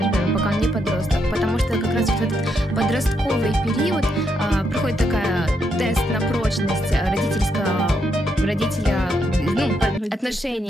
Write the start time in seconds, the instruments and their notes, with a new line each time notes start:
Already playing: fingered electric bass G2, tonewheel organ D4 G4 A#4
0.02 clean electric guitar G5, closed hi-hat, high conga
0.13 fingered electric bass G1, steel-string acoustic guitar G3 D4 D#4, tonewheel organ D4 D#4 C5, clean electric guitar D5, kick, cross-stick, closed hi-hat, low agogo, maracas
0.27 clean electric guitar D#4, high conga
0.38 steel-string acoustic guitar D4 D#4, clean electric guitar D#5, closed hi-hat, maracas
0.52 clean electric guitar D5, cross-stick, closed hi-hat, low agogo
0.62 fingered electric bass G1, clean electric guitar D#4, kick, closed hi-hat, maracas
0.76 high conga
0.86 fingered electric bass G1, steel-string acoustic guitar D#4, clean electric guitar D5, muted steel-string acoustic guitar stroke, cross-stick, closed hi-hat, low conga, low agogo, maracas
1.00 closed hi-hat, maracas
1.11 fingered electric bass F1, tonewheel organ C4 F4 A4, steel-string acoustic guitar C4 F4 A4, clean electric guitar F5, kick, closed hi-hat, maracas
1.24 clean electric guitar C5, kick, maracas
1.35 fingered electric bass F1, clean electric guitar F4, steel-string acoustic guitar A4, cross-stick, closed hi-hat, low agogo, maracas
1.39 steel-string acoustic guitar F4
1.48 clean electric guitar F5, closed hi-hat, maracas
1.59 clean electric guitar C5, kick, closed hi-hat, maracas
1.73 clean electric guitar F4, cross-stick, high conga, low agogo
1.84 fingered electric bass F1, steel-string acoustic guitar F4 A4, clean electric guitar F5, closed hi-hat, low conga, maracas
1.97 clean electric guitar C5, closed hi-hat, high conga
2.07 fingered electric bass G1, steel-string acoustic guitar G3 A#3 D4 A#4, tonewheel organ D4 G4 A#4, clean electric guitar G5, kick, cross-stick, closed hi-hat, low agogo, maracas
2.22 clean electric guitar D5, high conga
2.32 steel-string acoustic guitar A#3 D4 A#4, clean electric guitar G4, closed hi-hat, maracas
2.47 cross-stick, closed hi-hat, low agogo
2.56 fingered electric bass G1, clean electric guitar D5, kick, closed hi-hat, maracas
2.70 muted clean electric guitar stroke, high conga
2.81 fingered electric bass G1, steel-string acoustic guitar A#3 D4 A#4, clean electric guitar G5, cross-stick, closed hi-hat, low conga, low agogo, maracas
2.95 clean electric guitar D5, closed hi-hat, maracas
3.06 clean electric guitar G4, kick, closed hi-hat, maracas
3.19 clean electric guitar G5, kick, maracas
3.29 fingered electric bass G1, steel-string acoustic guitar A#3 D4 A#4, clean electric guitar D5, cross-stick, closed hi-hat, low agogo, maracas
3.43 clean electric guitar G4, closed hi-hat, low conga, maracas
3.54 clean electric guitar G5, kick, closed hi-hat, maracas
3.67 muted clean electric guitar stroke, cross-stick, high conga, low agogo
3.78 fingered electric bass G2, steel-string acoustic guitar D4 A#4, clean electric guitar G4, muted steel-string acoustic guitar stroke, closed hi-hat, low conga, maracas
3.92 clean electric guitar G5, closed hi-hat, high conga
4.02 fingered electric bass G1, steel-string acoustic guitar G3 D4 D#4, tonewheel organ D#4 C5, clean electric guitar D5, kick, cross-stick, closed hi-hat, low agogo, maracas
4.16 clean electric guitar D#4, high conga, maracas
4.26 steel-string acoustic guitar D4 D#4, clean electric guitar D#5, closed hi-hat, maracas
4.40 clean electric guitar D5, cross-stick, closed hi-hat, low agogo, maracas
4.50 fingered electric bass G1, clean electric guitar D#4, kick, closed hi-hat, maracas
4.65 high conga
4.74 fingered electric bass G1, steel-string acoustic guitar D4 D#4, clean electric guitar D5, cross-stick, closed hi-hat, low conga, low agogo, maracas
4.89 closed hi-hat, maracas
4.99 fingered electric bass F1, steel-string acoustic guitar C4 F4 A4, tonewheel organ C4 F4 A4, muted clean electric guitar stroke, kick, closed hi-hat, high conga, maracas
5.13 clean electric guitar C5, kick, maracas
5.23 fingered electric bass F1, clean electric guitar F4, steel-string acoustic guitar F4 A4, cross-stick, closed hi-hat, low agogo, maracas
5.36 clean electric guitar F5, closed hi-hat, low conga
5.48 clean electric guitar C5, kick, closed hi-hat, maracas
5.61 clean electric guitar F4, cross-stick, high conga, low agogo, maracas
5.71 fingered electric bass F2, steel-string acoustic guitar F4, clean electric guitar F5, muted steel-string acoustic guitar stroke, closed hi-hat, low conga, maracas
5.85 clean electric guitar C5, closed hi-hat, low conga, maracas
5.95 fingered electric bass G1, steel-string acoustic guitar G3 A#3 D4 A#4, tonewheel organ D4 G4 A#4, clean electric guitar G5, kick, cross-stick, closed hi-hat, low agogo, maracas
6.10 clean electric guitar D5, high conga
6.20 steel-string acoustic guitar D4 A#4, clean electric guitar G4, closed hi-hat, maracas
6.34 cross-stick, closed hi-hat, low agogo
6.44 fingered electric bass G1, clean electric guitar D5, kick, closed hi-hat, maracas
6.57 clean electric guitar G4, high conga
6.68 fingered electric bass G1, steel-string acoustic guitar A#3 D4 A#4, clean electric guitar G5, cross-stick, closed hi-hat, low conga, low agogo, maracas
6.81 clean electric guitar D5, closed hi-hat, maracas
6.91 clean electric guitar G4, kick, closed hi-hat, maracas
7.05 clean electric guitar G5, kick, maracas
7.16 fingered electric bass G1, steel-string acoustic guitar D4 A#4, clean electric guitar D5, cross-stick, closed hi-hat, low agogo, maracas
7.30 clean electric guitar G4, closed hi-hat, low conga, maracas
7.40 clean electric guitar G5, kick, closed hi-hat, maracas
7.54 clean electric guitar D5, cross-stick, high conga, low agogo
7.65 fingered electric bass G2, steel-string acoustic guitar A#3 D4 A#4, clean electric guitar G4, closed hi-hat, low conga, maracas
7.79 clean electric guitar G5, closed hi-hat, high conga
7.88 fingered electric bass G1, steel-string acoustic guitar G3 D#4, tonewheel organ D4 D#4 C5, clean electric guitar D5, muted steel-string acoustic guitar stroke, kick, cross-stick, closed hi-hat, low agogo, maracas
8.03 clean electric guitar D#4, high conga
8.13 steel-string acoustic guitar D4 D#4, clean electric guitar D#5, closed hi-hat, maracas
8.27 clean electric guitar D5, cross-stick, closed hi-hat, low agogo
8.37 fingered electric bass G1, clean electric guitar D#4, kick, closed hi-hat, maracas
8.61 fingered electric bass G1, steel-string acoustic guitar D4 D#4, clean electric guitar D5, cross-stick, closed hi-hat, low conga, low agogo, maracas
8.75 closed hi-hat, maracas
8.85 fingered electric bass F1, tonewheel organ C4 F4 A4, steel-string acoustic guitar C4 A4, clean electric guitar F5, muted steel-string acoustic guitar stroke, kick, closed hi-hat, maracas
8.98 clean electric guitar C5, kick, maracas
9.09 fingered electric bass F1, clean electric guitar F4, steel-string acoustic guitar F4 A4, cross-stick, closed hi-hat, low agogo, maracas
9.22 clean electric guitar F5, closed hi-hat, low conga, maracas
9.33 clean electric guitar C5, kick, closed hi-hat, maracas
9.46 clean electric guitar F4, cross-stick, high conga, low agogo
9.57 fingered electric bass F#1, steel-string acoustic guitar F4 A4, clean electric guitar F5, closed hi-hat, low conga, maracas
9.70 clean electric guitar C5, closed hi-hat, high conga
9.81 fingered electric bass G1, steel-string acoustic guitar G3 A#3 A#4, tonewheel organ D4 G4 A#4, clean electric guitar G5, muted steel-string acoustic guitar stroke, kick, cross-stick, closed hi-hat, low agogo, maracas
9.95 clean electric guitar D5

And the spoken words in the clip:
ребенок, пока он не подросток, потому что как раз вот в этот подростковый период а, проходит такая тест на прочность родительского родителя, ну, отношений